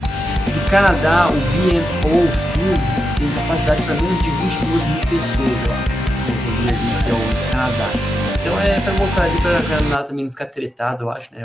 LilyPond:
<<
  \new Staff \with { instrumentName = "Lead electric guitar" } { \time 4/4 \key g \minor \tempo 4 = 145 g''4 d''4 d''4 c''8 c''8 | d''8 c''8 d''4 d''8 g''4 r8 | f''4 f''8 bes''4 g''4 f''8 | ees''8 ees''4. r2 |
g''4 \tuplet 3/2 { d''4~ d''16 c''16 } d''4 c''8 c''8 | d''8 d''8 f''8. g''16 bes''4 r4 | }
  \new Staff \with { instrumentName = "Distorted electric guitar" } { \clef bass \time 4/4 \key g \minor <g, d g bes d'>4. <g, d g bes d'>2~ <g, d g bes d'>8 | <g, d g bes d'>4. <g, d g bes d'>2 <bes, d f bes d'>8~ | <bes, d f bes d'>4 <bes, d f bes d'>2~ <bes, d f bes d'>8 r8 | <c g c' ees'>4. <c g c' ees'>2~ <c g c' ees'>8 |
<g, d g bes d'>4. <g, d g bes d'>2~ <g, d g bes d'>8 | <g, d g bes d'>4. <g, d g bes d'>2 <bes, d f bes d'>8 | }
  \new Staff \with { instrumentName = "Distorted electric guitar" } { \clef bass \time 4/4 \key g \minor r1 | r1 | r1 | r1 |
<g, d g>8 <g, d g>8 <g, d g>8 <g, d g>8 <g, d g>8 <g, d g>8 <g, d g>8 <g, d g>8 | <g, d g>8 <g, d g>8 <g, d g>8 <g, d g>8 <g, d g>8 <g, d g>8 <g, d g>8 <bes, f bes>8 | }
  \new Staff \with { instrumentName = "Overdriven electric guitar" } { \clef bass \time 4/4 \key g \minor <g, d g>8 <g, d g>8 <g, d g>8 <g, d g>8 <g, d g>8 <g, d g>8 <g, d g>8 <g, d g>8 | <g, d g>8 <g, d g>8 <g, d g>8 <g, d g>8 <g, d g>8 <g, d g>8 <g, d g>8 <bes, f bes>8 | <bes, f bes>8 <bes, f bes>8 <bes, f bes>8 <bes, f bes>8 <bes, f bes>8 <bes, f bes>8 <bes, f bes>8 <bes, f bes>8 | <c g c'>8 <c g c'>8 <c g c'>8 <c g c'>8 <c g c'>8 <c g c'>8 <c g c'>8 <c g c'>8 |
<g, d g>8 <g, d g>8 <g, d g>8 <g, d g>8 <g, d g>8 <g, d g>8 <g, d g>8 <g, d g>8 | <g, d g>8 <g, d g>8 <g, d g>8 <g, d g>8 <g, d g>8 <g, d g>8 <g, d g>8 <bes, f bes>8 | }
  \new Staff \with { instrumentName = "Fingered electric bass" } { \clef bass \time 4/4 \key g \minor g,,8 g,,8 g,,8 g,,8 g,,4 g,,4 | g,,8 f,8 g,,8 g,,8 g,,8 g,,8 g,,8 bes,,8 | bes,,8 bes,,8 bes,,8 bes,,8 bes,,4 bes,,4 | c,8 bes,8 c,8 c,8 c,8 c,8 c,8 f,,8 |
g,,8 g,,8 g,,8 g,,8 g,,4 g,,4 | g,,8 f,8 g,,8 g,,8 g,,8 g,,8 a,,8 bes,,8 | }
  \new DrumStaff \with { instrumentName = "Drums" } \drummode { \time 4/4 <cymc bd>8 cymc16 bd16 <cymc sn>8 <cymc bd>8 <cymc bd>8 cymc8 <cymc sn>8 cymc8 | <cymc bd>8 cymc16 bd16 <cymc sn>8 bd8 <cymc bd>8 <cymc bd>8 <cymc sn>8 <cymc bd>16 sn16 | cymc8 cymc16 bd16 <cymc sn>8 <cymc bd>8 <cymc bd>8 cymc8 <cymc sn>8 cymc8 | <cymc bd>8 cymc16 bd16 <cymc sn>8 <cymc bd>8 <cymc bd>8 <cymc bd>8 <cymc sn>8 cymc16 sn16 |
<cymc bd>8 cymc16 bd16 <cymc sn>8 <cymc bd>8 <cymc bd>8 cymc8 <cymc sn>8 cymc16 sn16 | <cymc bd>8 cymc16 bd16 <cymc sn>8 <cymc bd>8 <cymc bd>8 <cymc bd>8 <cymc sn>8 <cymc bd>8 | }
>>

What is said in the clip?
do Canadá, o BMO Field, que tem capacidade para menos de 22 mil pessoas, eu acho, né? Que eu vi ali, que é o do Canadá. Então é para voltar ali para o Canadá também não ficar tretado, eu acho, né?